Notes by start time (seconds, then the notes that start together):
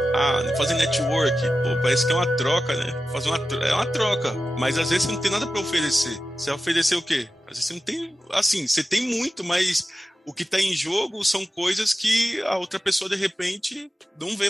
Already playing: E2 B2 B4
0.46 C#5
0.54 E5
0.60 C#5
0.67 E5
0.77 C#5
0.86 E5
0.93 C#5
1.00 E5
1.08 C#5
1.42 B4
3.25 G#4
3.47 G#4
3.68 G#4
3.77 C#5
3.82 B4
4.32 E4
8.89 F#4
9.19 E4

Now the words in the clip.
Ah, fazer network, pô, parece que é uma troca, né? Fazer uma é uma troca, mas às vezes você não tem nada para oferecer. Você vai oferecer o quê? Às vezes você não tem, assim, você tem muito, mas o que está em jogo são coisas que a outra pessoa de repente não vê